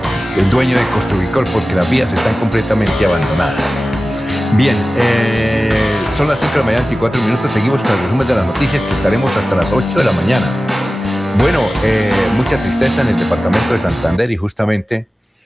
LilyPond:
<<
  \new Staff \with { instrumentName = "Clean electric guitar" } { \time 4/4 \key bes \lydian \tempo 4 = 84 <bes, f bes des'>8 <bes, f bes des'>16 <f bes des'>16 <bes, f bes des'>8 <bes, f bes des'>16 <bes des'>8 <bes des'>16 <bes, bes des'>16 <bes des'>16 <bes, bes des'>16 <f bes des'>8 <f bes des'>16 | <cis e gis cis'>8 <cis e gis cis'>16 <e gis cis'>16 <cis e gis cis'>8 <cis e gis cis'>16 <e gis cis'>8 <e gis cis'>16 <cis e gis cis'>16 <e gis cis'>16 <cis e gis cis'>16 <gis cis'>8 <e gis cis'>16 | <e g b e'>8 <e g b e'>16 <g b e'>16 <e g b e'>8 <e g b e'>16 <g b e'>8 <g b e'>16 <e g b e'>16 <g b e'>16 <e g b e'>16 <g b e'>8 <g b e'>16 | <g, d g bes d'>8 <d g bes d'>16 <g bes d'>16 <g, d g bes d'>8 <d g bes d'>16 <g bes d'>8 <g bes d'>16 <d g bes d'>16 <g bes d'>16 <g, d g bes d'>16 <g bes d'>8 <g bes d'>16 |
<bes, f bes des'>8 <bes, f bes des'>16 <f bes des'>16 <bes, f bes des'>8 <bes, f bes des'>16 <bes des'>8 <bes des'>16 <bes, bes des'>16 <bes des'>16 <bes, bes des'>16 <f bes des'>8 <f bes des'>16 | }
  \new Staff \with { instrumentName = "Overdriven electric guitar" } { \clef bass \time 4/4 \key bes \lydian <bes, f bes>1 | <cis gis cis'>1 | <e, b, e>1 | <g, d g>1 |
<bes, f bes>1 | }
  \new Staff \with { instrumentName = "Picked electric bass" } { \clef bass \time 4/4 \key bes \lydian bes,,16 r16 g,,16 r16 bes,,8 r8 e,4. bes,,8 | cis,16 r16 bes,,16 r16 cis,8 r8 fis,4. ees,8 | e,16 r16 d,16 r16 e,8 r8 a,4. e,8 | g,16 r16 e,16 r16 g,8 r8 c4. g,8 |
bes,,16 r16 g,,16 r16 bes,,8 r8 e,4. c,8 | }
  \new DrumStaff \with { instrumentName = "Drums" } \drummode { \time 4/4 <hho bd>8 <hho bd>8 <hho sn>8 <hho bd>8 hho8 hho8 <hho sn>8 hho8 | <hho bd>8 <hho bd>8 <hho sn>8 <hho bd>8 hho8 hho8 <hho sn>8 hho8 | <hho bd>8 <hho bd>8 <hho sn>8 <hho bd>8 hho8 hho8 <hho sn>8 hho8 | <hho bd>8 <hho bd>8 <hho sn>8 <hho bd>8 hho8 hho8 <hho sn>8 hho8 |
<hho bd>8 <hho bd>8 <hho sn>8 <hho bd>8 hho8 hho8 <hho sn>8 hho8 | }
>>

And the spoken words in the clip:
el dueño de Costrubicol, porque las vías están completamente abandonadas. Bien, eh, son las 5 de la mañana, y 4 minutos. Seguimos con el resumen de las noticias que estaremos hasta las 8 de la mañana. Bueno, eh, mucha tristeza en el departamento de Santander y justamente